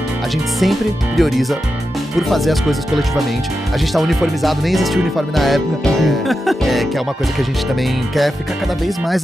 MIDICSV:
0, 0, Header, 1, 7, 480
1, 0, Start_track
1, 0, Key_signature, -2, "minor"
1, 0, Tempo, 621762
1, 63, Time_signature, 4, 2, 24, 8
1, 7009, End_track
2, 0, Start_track
2, 0, Title_t, "String section"
2, 0, Program_c, 0, 48
2, 0, Note_on_c, 0, 58, 71
2, 0, Note_on_c, 0, 74, 71
2, 0, Note_on_c, 0, 81, 63
2, 0, Note_on_c, 0, 84, 70
2, 1713, Note_off_c, 0, 74, 0
2, 1713, Note_off_c, 0, 84, 0
2, 1721, Note_off_c, 0, 58, 0
2, 1744, Note_on_c, 0, 67, 72
2, 1744, Note_on_c, 0, 77, 68
2, 1745, Note_on_c, 0, 79, 84
2, 3644, Note_off_c, 0, 77, 0
2, 3645, Note_off_c, 0, 79, 0
2, 3664, Note_on_c, 0, 73, 73
2, 3668, Note_on_c, 0, 83, 72
2, 5310, Note_off_c, 0, 81, 0
2, 5312, Note_off_c, 0, 67, 0
2, 5326, Note_off_c, 0, 73, 0
2, 5329, Note_off_c, 0, 83, 0
2, 5342, Note_on_c, 0, 65, 72
2, 5342, Note_on_c, 0, 82, 79
2, 5343, Note_on_c, 0, 74, 59
2, 5343, Note_on_c, 0, 79, 63
2, 5809, Note_off_c, 0, 65, 0
2, 5809, Note_off_c, 0, 79, 0
2, 5812, Note_off_c, 0, 74, 0
2, 5818, Note_off_c, 0, 82, 0
2, 5818, Note_on_c, 0, 65, 65
2, 5819, Note_on_c, 0, 79, 61
2, 5822, Note_on_c, 0, 74, 64
2, 5822, Note_on_c, 0, 77, 68
2, 7009, Note_off_c, 0, 65, 0
2, 7009, Note_off_c, 0, 74, 0
2, 7009, Note_off_c, 0, 77, 0
2, 7009, Note_off_c, 0, 79, 0
2, 7009, End_track
3, 0, Start_track
3, 0, Title_t, "FM electric piano"
3, 0, Program_c, 1, 5
3, 0, Control_c, 1, 64, 127
3, 0, Note_on_c, 1, 58, 81
3, 0, Note_on_c, 1, 60, 74
3, 0, Note_on_c, 1, 62, 66
3, 0, Note_on_c, 1, 65, 71
3, 0, Note_on_c, 1, 69, 88
3, 1706, Note_off_c, 1, 58, 0
3, 1709, Note_off_c, 1, 60, 0
3, 1712, Note_off_c, 1, 62, 0
3, 1714, Note_off_c, 1, 65, 0
3, 1716, Note_off_c, 1, 69, 0
3, 1733, Note_on_c, 1, 55, 85
3, 1739, Note_on_c, 1, 57, 57
3, 1743, Note_on_c, 1, 62, 78
3, 1747, Note_on_c, 1, 65, 65
3, 1751, Note_on_c, 1, 69, 87
3, 1754, Control_c, 1, 64, 0
3, 1788, Note_on_c, 1, 58, 75
3, 1795, Note_off_c, 1, 57, 0
3, 1877, Control_c, 1, 64, 127
3, 3627, Note_off_c, 1, 55, 0
3, 3632, Note_off_c, 1, 62, 0
3, 3634, Note_off_c, 1, 65, 0
3, 3636, Note_off_c, 1, 69, 0
3, 3653, Note_on_c, 1, 55, 85
3, 3655, Note_off_c, 1, 58, 0
3, 3656, Note_on_c, 1, 59, 66
3, 3661, Note_on_c, 1, 61, 75
3, 3666, Note_on_c, 1, 64, 76
3, 3671, Note_on_c, 1, 67, 67
3, 3674, Control_c, 1, 64, 0
3, 3721, Note_off_c, 1, 67, 0
3, 3722, Note_on_c, 1, 69, 87
3, 3825, Control_c, 1, 64, 127
3, 3893, Note_off_c, 1, 55, 0
3, 3895, Note_off_c, 1, 59, 0
3, 3897, Note_off_c, 1, 61, 0
3, 3900, Note_off_c, 1, 64, 0
3, 3928, Note_off_c, 1, 69, 0
3, 4133, Note_on_c, 1, 55, 90
3, 4137, Note_on_c, 1, 59, 99
3, 4142, Note_on_c, 1, 61, 82
3, 4146, Note_on_c, 1, 64, 86
3, 4151, Note_on_c, 1, 67, 92
3, 4201, Note_on_c, 1, 69, 95
3, 4304, Note_off_c, 1, 55, 0
3, 4306, Note_off_c, 1, 59, 0
3, 4309, Note_off_c, 1, 61, 0
3, 4311, Note_off_c, 1, 64, 0
3, 4314, Note_off_c, 1, 67, 0
3, 4343, Note_off_c, 1, 69, 0
3, 4505, Note_on_c, 1, 55, 102
3, 4509, Note_on_c, 1, 59, 104
3, 4514, Note_on_c, 1, 61, 105
3, 4519, Note_on_c, 1, 64, 111
3, 4523, Note_on_c, 1, 67, 105
3, 4573, Note_on_c, 1, 69, 110
3, 4668, Note_off_c, 1, 55, 0
3, 4671, Note_off_c, 1, 59, 0
3, 4673, Note_off_c, 1, 61, 0
3, 4676, Note_off_c, 1, 64, 0
3, 4678, Note_off_c, 1, 67, 0
3, 4707, Note_off_c, 1, 69, 0
3, 5094, Note_on_c, 1, 55, 93
3, 5101, Note_on_c, 1, 59, 93
3, 5104, Note_on_c, 1, 61, 99
3, 5110, Note_on_c, 1, 64, 95
3, 5113, Note_on_c, 1, 67, 97
3, 5164, Note_on_c, 1, 69, 99
3, 5264, Note_off_c, 1, 55, 0
3, 5268, Note_off_c, 1, 59, 0
3, 5270, Note_off_c, 1, 61, 0
3, 5273, Note_off_c, 1, 64, 0
3, 5275, Note_off_c, 1, 67, 0
3, 5305, Note_off_c, 1, 69, 0
3, 5353, Control_c, 1, 64, 0
3, 5480, Control_c, 1, 64, 127
3, 5816, Note_on_c, 1, 55, 69
3, 5821, Note_on_c, 1, 58, 66
3, 5824, Note_on_c, 1, 62, 66
3, 5829, Note_on_c, 1, 65, 65
3, 5834, Control_c, 1, 64, 0
3, 5834, Note_on_c, 1, 69, 79
3, 5953, Control_c, 1, 64, 127
3, 7009, Note_off_c, 1, 55, 0
3, 7009, Note_off_c, 1, 58, 0
3, 7009, Note_off_c, 1, 62, 0
3, 7009, Note_off_c, 1, 65, 0
3, 7009, Note_off_c, 1, 69, 0
3, 7009, End_track
4, 0, Start_track
4, 0, Title_t, "Clean electric guitar"
4, 0, Program_c, 2, 27
4, 61, Note_on_c, 2, 53, 80
4, 66, Note_on_c, 2, 60, 75
4, 68, Note_on_c, 2, 62, 77
4, 72, Note_on_c, 2, 69, 93
4, 183, Note_off_c, 2, 69, 0
4, 187, Note_off_c, 2, 62, 0
4, 191, Note_off_c, 2, 60, 0
4, 230, Note_off_c, 2, 53, 0
4, 302, Note_on_c, 2, 53, 66
4, 306, Note_on_c, 2, 60, 72
4, 312, Note_on_c, 2, 62, 77
4, 314, Note_on_c, 2, 70, 88
4, 425, Note_off_c, 2, 62, 0
4, 427, Note_off_c, 2, 70, 0
4, 429, Note_off_c, 2, 60, 0
4, 430, Note_on_c, 2, 69, 55
4, 432, Note_off_c, 2, 53, 0
4, 434, Note_on_c, 2, 62, 54
4, 438, Note_on_c, 2, 60, 57
4, 441, Note_on_c, 2, 53, 55
4, 548, Note_off_c, 2, 69, 0
4, 551, Note_off_c, 2, 62, 0
4, 553, Note_off_c, 2, 60, 0
4, 554, Note_off_c, 2, 53, 0
4, 783, Note_on_c, 2, 53, 77
4, 787, Note_on_c, 2, 60, 81
4, 792, Note_on_c, 2, 62, 73
4, 793, Note_on_c, 2, 69, 84
4, 903, Note_off_c, 2, 69, 0
4, 908, Note_off_c, 2, 62, 0
4, 912, Note_off_c, 2, 60, 0
4, 951, Note_off_c, 2, 53, 0
4, 1153, Note_on_c, 2, 70, 65
4, 1158, Note_on_c, 2, 62, 58
4, 1161, Note_on_c, 2, 60, 52
4, 1165, Note_on_c, 2, 53, 51
4, 1253, Note_off_c, 2, 53, 0
4, 1258, Note_off_c, 2, 60, 0
4, 1261, Note_off_c, 2, 62, 0
4, 1263, Note_on_c, 2, 53, 86
4, 1267, Note_on_c, 2, 60, 87
4, 1270, Note_off_c, 2, 70, 0
4, 1270, Note_on_c, 2, 62, 95
4, 1273, Note_on_c, 2, 69, 91
4, 1383, Note_off_c, 2, 69, 0
4, 1388, Note_off_c, 2, 62, 0
4, 1392, Note_off_c, 2, 60, 0
4, 1431, Note_off_c, 2, 53, 0
4, 1634, Note_on_c, 2, 69, 81
4, 1637, Note_on_c, 2, 62, 67
4, 1641, Note_on_c, 2, 60, 64
4, 1645, Note_on_c, 2, 53, 62
4, 1736, Note_off_c, 2, 53, 0
4, 1742, Note_off_c, 2, 62, 0
4, 1744, Note_off_c, 2, 69, 0
4, 1745, Note_off_c, 2, 60, 0
4, 1982, Note_on_c, 2, 53, 82
4, 1986, Note_on_c, 2, 58, 91
4, 1991, Note_on_c, 2, 62, 85
4, 1994, Note_on_c, 2, 69, 99
4, 2105, Note_off_c, 2, 69, 0
4, 2108, Note_off_c, 2, 62, 0
4, 2113, Note_off_c, 2, 58, 0
4, 2150, Note_off_c, 2, 53, 0
4, 2222, Note_on_c, 2, 53, 73
4, 2227, Note_on_c, 2, 58, 81
4, 2230, Note_on_c, 2, 62, 80
4, 2233, Note_on_c, 2, 69, 94
4, 2344, Note_off_c, 2, 62, 0
4, 2347, Note_off_c, 2, 69, 0
4, 2348, Note_off_c, 2, 58, 0
4, 2350, Note_on_c, 2, 70, 69
4, 2352, Note_off_c, 2, 53, 0
4, 2354, Note_on_c, 2, 62, 68
4, 2358, Note_on_c, 2, 58, 50
4, 2361, Note_on_c, 2, 53, 51
4, 2469, Note_off_c, 2, 70, 0
4, 2470, Note_off_c, 2, 62, 0
4, 2472, Note_off_c, 2, 58, 0
4, 2474, Note_off_c, 2, 53, 0
4, 2699, Note_on_c, 2, 53, 82
4, 2703, Note_on_c, 2, 58, 87
4, 2707, Note_on_c, 2, 62, 88
4, 2710, Note_on_c, 2, 69, 91
4, 2821, Note_off_c, 2, 69, 0
4, 2827, Note_off_c, 2, 62, 0
4, 2830, Note_off_c, 2, 58, 0
4, 2869, Note_off_c, 2, 53, 0
4, 3069, Note_on_c, 2, 69, 60
4, 3074, Note_on_c, 2, 62, 55
4, 3078, Note_on_c, 2, 58, 58
4, 3082, Note_on_c, 2, 53, 52
4, 3171, Note_off_c, 2, 53, 0
4, 3175, Note_off_c, 2, 58, 0
4, 3179, Note_off_c, 2, 62, 0
4, 3180, Note_on_c, 2, 53, 88
4, 3182, Note_off_c, 2, 69, 0
4, 3184, Note_on_c, 2, 58, 92
4, 3189, Note_on_c, 2, 62, 96
4, 3192, Note_on_c, 2, 69, 90
4, 3302, Note_off_c, 2, 69, 0
4, 3308, Note_off_c, 2, 62, 0
4, 3312, Note_off_c, 2, 58, 0
4, 3349, Note_off_c, 2, 53, 0
4, 3660, Note_on_c, 2, 52, 94
4, 3665, Note_on_c, 2, 59, 89
4, 3668, Note_on_c, 2, 61, 93
4, 3672, Note_on_c, 2, 67, 88
4, 3783, Note_off_c, 2, 67, 0
4, 3788, Note_off_c, 2, 61, 0
4, 3790, Note_off_c, 2, 59, 0
4, 3792, Note_on_c, 2, 67, 70
4, 3795, Note_off_c, 2, 52, 0
4, 3797, Note_on_c, 2, 61, 69
4, 3799, Note_on_c, 2, 59, 55
4, 3804, Note_on_c, 2, 52, 51
4, 3903, Note_off_c, 2, 67, 0
4, 3905, Note_off_c, 2, 61, 0
4, 3906, Note_off_c, 2, 59, 0
4, 3909, Note_off_c, 2, 52, 0
4, 4142, Note_on_c, 2, 52, 122
4, 4147, Note_on_c, 2, 59, 112
4, 4149, Note_on_c, 2, 61, 113
4, 4153, Note_on_c, 2, 69, 108
4, 4309, Note_off_c, 2, 52, 0
4, 4312, Note_off_c, 2, 59, 0
4, 4313, Note_off_c, 2, 61, 0
4, 4315, Note_off_c, 2, 69, 0
4, 4513, Note_on_c, 2, 52, 96
4, 4516, Note_on_c, 2, 59, 102
4, 4521, Note_on_c, 2, 61, 102
4, 4524, Note_on_c, 2, 67, 104
4, 4673, Note_off_c, 2, 52, 0
4, 4675, Note_off_c, 2, 59, 0
4, 4677, Note_off_c, 2, 61, 0
4, 4679, Note_off_c, 2, 67, 0
4, 5103, Note_on_c, 2, 52, 107
4, 5107, Note_on_c, 2, 59, 102
4, 5112, Note_on_c, 2, 61, 101
4, 5115, Note_on_c, 2, 67, 96
4, 5270, Note_off_c, 2, 52, 0
4, 5272, Note_off_c, 2, 59, 0
4, 5275, Note_off_c, 2, 61, 0
4, 5277, Note_off_c, 2, 67, 0
4, 5582, Note_on_c, 2, 67, 104
4, 5586, Note_on_c, 2, 62, 102
4, 5590, Note_on_c, 2, 58, 94
4, 5593, Note_on_c, 2, 53, 100
4, 5749, Note_off_c, 2, 67, 0
4, 5751, Note_off_c, 2, 62, 0
4, 5754, Note_off_c, 2, 58, 0
4, 5756, Note_off_c, 2, 53, 0
4, 5821, Note_on_c, 2, 53, 71
4, 5826, Note_on_c, 2, 58, 83
4, 5830, Note_on_c, 2, 62, 80
4, 5834, Note_on_c, 2, 67, 82
4, 5943, Note_off_c, 2, 67, 0
4, 5948, Note_off_c, 2, 62, 0
4, 5951, Note_off_c, 2, 58, 0
4, 5990, Note_off_c, 2, 53, 0
4, 6064, Note_on_c, 2, 53, 68
4, 6070, Note_on_c, 2, 58, 75
4, 6073, Note_on_c, 2, 62, 78
4, 6076, Note_on_c, 2, 67, 80
4, 6189, Note_off_c, 2, 62, 0
4, 6190, Note_off_c, 2, 67, 0
4, 6192, Note_off_c, 2, 58, 0
4, 6193, Note_on_c, 2, 69, 69
4, 6195, Note_off_c, 2, 53, 0
4, 6199, Note_on_c, 2, 62, 54
4, 6201, Note_on_c, 2, 58, 57
4, 6205, Note_on_c, 2, 53, 58
4, 6310, Note_off_c, 2, 69, 0
4, 6313, Note_off_c, 2, 62, 0
4, 6314, Note_off_c, 2, 58, 0
4, 6316, Note_off_c, 2, 53, 0
4, 6545, Note_on_c, 2, 53, 77
4, 6548, Note_on_c, 2, 58, 78
4, 6553, Note_on_c, 2, 62, 91
4, 6557, Note_on_c, 2, 67, 96
4, 6665, Note_off_c, 2, 67, 0
4, 6669, Note_off_c, 2, 62, 0
4, 6673, Note_off_c, 2, 58, 0
4, 6712, Note_off_c, 2, 53, 0
4, 6911, Note_on_c, 2, 67, 62
4, 6916, Note_on_c, 2, 62, 52
4, 6921, Note_on_c, 2, 58, 53
4, 6923, Note_on_c, 2, 53, 48
4, 7009, Note_off_c, 2, 53, 0
4, 7009, Note_off_c, 2, 58, 0
4, 7009, Note_off_c, 2, 62, 0
4, 7009, Note_off_c, 2, 67, 0
4, 7009, End_track
5, 0, Start_track
5, 0, Title_t, "Fingered electric bass"
5, 0, Program_c, 3, 33
5, 61, Note_on_c, 3, 34, 98
5, 263, Note_off_c, 3, 34, 0
5, 302, Note_on_c, 3, 34, 85
5, 504, Note_off_c, 3, 34, 0
5, 672, Note_on_c, 3, 34, 89
5, 765, Note_off_c, 3, 34, 0
5, 779, Note_on_c, 3, 46, 100
5, 1091, Note_off_c, 3, 46, 0
5, 1262, Note_on_c, 3, 34, 85
5, 1504, Note_off_c, 3, 34, 0
5, 1504, Note_on_c, 3, 38, 81
5, 1706, Note_off_c, 3, 38, 0
5, 1745, Note_on_c, 3, 31, 93
5, 2147, Note_off_c, 3, 31, 0
5, 2222, Note_on_c, 3, 31, 109
5, 2424, Note_off_c, 3, 31, 0
5, 2591, Note_on_c, 3, 31, 100
5, 2685, Note_off_c, 3, 31, 0
5, 2705, Note_on_c, 3, 43, 103
5, 3015, Note_off_c, 3, 43, 0
5, 3185, Note_on_c, 3, 43, 75
5, 3386, Note_off_c, 3, 43, 0
5, 3423, Note_on_c, 3, 31, 94
5, 3625, Note_off_c, 3, 31, 0
5, 3662, Note_on_c, 3, 33, 91
5, 3864, Note_off_c, 3, 33, 0
5, 4144, Note_on_c, 3, 33, 106
5, 4310, Note_off_c, 3, 33, 0
5, 4513, Note_on_c, 3, 33, 104
5, 4672, Note_off_c, 3, 33, 0
5, 5105, Note_on_c, 3, 33, 84
5, 5270, Note_off_c, 3, 33, 0
5, 5585, Note_on_c, 3, 31, 95
5, 5750, Note_off_c, 3, 31, 0
5, 5825, Note_on_c, 3, 31, 91
5, 6026, Note_off_c, 3, 31, 0
5, 6060, Note_on_c, 3, 31, 96
5, 6263, Note_off_c, 3, 31, 0
5, 6432, Note_on_c, 3, 31, 82
5, 6525, Note_off_c, 3, 31, 0
5, 6543, Note_on_c, 3, 43, 90
5, 6854, Note_off_c, 3, 43, 0
5, 7009, End_track
6, 0, Start_track
6, 0, Title_t, "Muted clean electric guitar strokes"
6, 193, Note_on_c, 9, 29, 45
6, 270, Note_off_c, 9, 29, 0
6, 671, Note_on_c, 9, 29, 47
6, 748, Note_off_c, 9, 29, 0
6, 912, Note_on_c, 9, 29, 62
6, 990, Note_off_c, 9, 29, 0
6, 1025, Note_on_c, 9, 29, 33
6, 1102, Note_off_c, 9, 29, 0
6, 1392, Note_on_c, 9, 29, 45
6, 1470, Note_off_c, 9, 29, 0
6, 1503, Note_on_c, 9, 29, 36
6, 1580, Note_off_c, 9, 29, 0
6, 1745, Note_on_c, 9, 29, 41
6, 1823, Note_off_c, 9, 29, 0
6, 1875, Note_on_c, 9, 29, 45
6, 1952, Note_off_c, 9, 29, 0
6, 2114, Note_on_c, 9, 29, 44
6, 2191, Note_off_c, 9, 29, 0
6, 2591, Note_on_c, 9, 29, 49
6, 2669, Note_off_c, 9, 29, 0
6, 2830, Note_on_c, 9, 29, 53
6, 2908, Note_off_c, 9, 29, 0
6, 2942, Note_on_c, 9, 29, 45
6, 3019, Note_off_c, 9, 29, 0
6, 3312, Note_on_c, 9, 29, 48
6, 3389, Note_off_c, 9, 29, 0
6, 3423, Note_on_c, 9, 29, 43
6, 3500, Note_off_c, 9, 29, 0
6, 3549, Note_on_c, 9, 29, 47
6, 3627, Note_off_c, 9, 29, 0
6, 5952, Note_on_c, 9, 29, 46
6, 6029, Note_off_c, 9, 29, 0
6, 6435, Note_on_c, 9, 29, 48
6, 6513, Note_off_c, 9, 29, 0
6, 6674, Note_on_c, 9, 29, 39
6, 6752, Note_off_c, 9, 29, 0
6, 6782, Note_on_c, 9, 29, 40
6, 6859, Note_off_c, 9, 29, 0
6, 7009, End_track
7, 0, Start_track
7, 0, Title_t, "Drums"
7, 59, Note_on_c, 9, 42, 83
7, 136, Note_off_c, 9, 42, 0
7, 191, Note_on_c, 9, 42, 50
7, 268, Note_off_c, 9, 42, 0
7, 303, Note_on_c, 9, 42, 77
7, 380, Note_off_c, 9, 42, 0
7, 427, Note_on_c, 9, 42, 54
7, 504, Note_off_c, 9, 42, 0
7, 545, Note_on_c, 9, 38, 110
7, 622, Note_off_c, 9, 38, 0
7, 673, Note_on_c, 9, 42, 51
7, 751, Note_off_c, 9, 42, 0
7, 779, Note_on_c, 9, 36, 99
7, 780, Note_on_c, 9, 42, 75
7, 856, Note_off_c, 9, 36, 0
7, 857, Note_off_c, 9, 42, 0
7, 908, Note_on_c, 9, 42, 51
7, 911, Note_on_c, 9, 36, 84
7, 986, Note_off_c, 9, 42, 0
7, 989, Note_off_c, 9, 36, 0
7, 1020, Note_on_c, 9, 42, 93
7, 1098, Note_off_c, 9, 42, 0
7, 1150, Note_on_c, 9, 42, 49
7, 1227, Note_off_c, 9, 42, 0
7, 1262, Note_on_c, 9, 42, 68
7, 1263, Note_on_c, 9, 36, 83
7, 1339, Note_off_c, 9, 42, 0
7, 1340, Note_off_c, 9, 36, 0
7, 1390, Note_on_c, 9, 42, 53
7, 1467, Note_off_c, 9, 42, 0
7, 1504, Note_on_c, 9, 38, 118
7, 1581, Note_off_c, 9, 38, 0
7, 1631, Note_on_c, 9, 42, 53
7, 1709, Note_off_c, 9, 42, 0
7, 1740, Note_on_c, 9, 46, 64
7, 1817, Note_off_c, 9, 46, 0
7, 1869, Note_on_c, 9, 42, 47
7, 1947, Note_off_c, 9, 42, 0
7, 1982, Note_on_c, 9, 36, 101
7, 1982, Note_on_c, 9, 42, 75
7, 2059, Note_off_c, 9, 36, 0
7, 2059, Note_off_c, 9, 42, 0
7, 2109, Note_on_c, 9, 42, 57
7, 2186, Note_off_c, 9, 42, 0
7, 2222, Note_on_c, 9, 42, 74
7, 2299, Note_off_c, 9, 42, 0
7, 2349, Note_on_c, 9, 42, 55
7, 2351, Note_on_c, 9, 36, 84
7, 2426, Note_off_c, 9, 42, 0
7, 2428, Note_off_c, 9, 36, 0
7, 2467, Note_on_c, 9, 38, 112
7, 2544, Note_off_c, 9, 38, 0
7, 2593, Note_on_c, 9, 42, 46
7, 2671, Note_off_c, 9, 42, 0
7, 2702, Note_on_c, 9, 42, 82
7, 2707, Note_on_c, 9, 38, 37
7, 2779, Note_off_c, 9, 42, 0
7, 2784, Note_off_c, 9, 38, 0
7, 2828, Note_on_c, 9, 42, 50
7, 2832, Note_on_c, 9, 36, 84
7, 2835, Note_on_c, 9, 38, 33
7, 2906, Note_off_c, 9, 42, 0
7, 2909, Note_off_c, 9, 36, 0
7, 2912, Note_off_c, 9, 38, 0
7, 2942, Note_on_c, 9, 36, 89
7, 2942, Note_on_c, 9, 42, 96
7, 3019, Note_off_c, 9, 36, 0
7, 3019, Note_off_c, 9, 42, 0
7, 3071, Note_on_c, 9, 42, 48
7, 3149, Note_off_c, 9, 42, 0
7, 3182, Note_on_c, 9, 42, 63
7, 3184, Note_on_c, 9, 36, 84
7, 3259, Note_off_c, 9, 42, 0
7, 3262, Note_off_c, 9, 36, 0
7, 3310, Note_on_c, 9, 42, 52
7, 3387, Note_off_c, 9, 42, 0
7, 3426, Note_on_c, 9, 38, 124
7, 3503, Note_off_c, 9, 38, 0
7, 3555, Note_on_c, 9, 42, 57
7, 3632, Note_off_c, 9, 42, 0
7, 3662, Note_on_c, 9, 46, 60
7, 3739, Note_off_c, 9, 46, 0
7, 3793, Note_on_c, 9, 42, 52
7, 3870, Note_off_c, 9, 42, 0
7, 4144, Note_on_c, 9, 36, 115
7, 4144, Note_on_c, 9, 49, 86
7, 4150, Note_on_c, 9, 38, 108
7, 4221, Note_off_c, 9, 36, 0
7, 4221, Note_off_c, 9, 49, 0
7, 4227, Note_off_c, 9, 38, 0
7, 4513, Note_on_c, 9, 36, 108
7, 4520, Note_on_c, 9, 38, 99
7, 4591, Note_off_c, 9, 36, 0
7, 4597, Note_off_c, 9, 38, 0
7, 5104, Note_on_c, 9, 36, 104
7, 5111, Note_on_c, 9, 38, 91
7, 5181, Note_off_c, 9, 36, 0
7, 5188, Note_off_c, 9, 38, 0
7, 5585, Note_on_c, 9, 36, 96
7, 5586, Note_on_c, 9, 49, 76
7, 5592, Note_on_c, 9, 38, 105
7, 5662, Note_off_c, 9, 36, 0
7, 5664, Note_off_c, 9, 49, 0
7, 5669, Note_off_c, 9, 38, 0
7, 5825, Note_on_c, 9, 36, 100
7, 5825, Note_on_c, 9, 42, 84
7, 5902, Note_off_c, 9, 36, 0
7, 5902, Note_off_c, 9, 42, 0
7, 6067, Note_on_c, 9, 42, 66
7, 6144, Note_off_c, 9, 42, 0
7, 6193, Note_on_c, 9, 42, 47
7, 6270, Note_off_c, 9, 42, 0
7, 6311, Note_on_c, 9, 38, 101
7, 6388, Note_off_c, 9, 38, 0
7, 6438, Note_on_c, 9, 42, 33
7, 6515, Note_off_c, 9, 42, 0
7, 6546, Note_on_c, 9, 42, 80
7, 6550, Note_on_c, 9, 38, 31
7, 6623, Note_off_c, 9, 42, 0
7, 6628, Note_off_c, 9, 38, 0
7, 6672, Note_on_c, 9, 42, 41
7, 6675, Note_on_c, 9, 36, 77
7, 6679, Note_on_c, 9, 38, 27
7, 6749, Note_off_c, 9, 42, 0
7, 6752, Note_off_c, 9, 36, 0
7, 6756, Note_off_c, 9, 38, 0
7, 6784, Note_on_c, 9, 36, 83
7, 6785, Note_on_c, 9, 42, 87
7, 6861, Note_off_c, 9, 36, 0
7, 6862, Note_off_c, 9, 42, 0
7, 6912, Note_on_c, 9, 42, 29
7, 6989, Note_off_c, 9, 42, 0
7, 7009, End_track
0, 0, End_of_file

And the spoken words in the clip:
A gente sempre prioriza por fazer as coisas coletivamente. A gente tá uniformizado, nem existia uniforme na época, é, é, que é uma coisa que a gente também quer ficar cada vez mais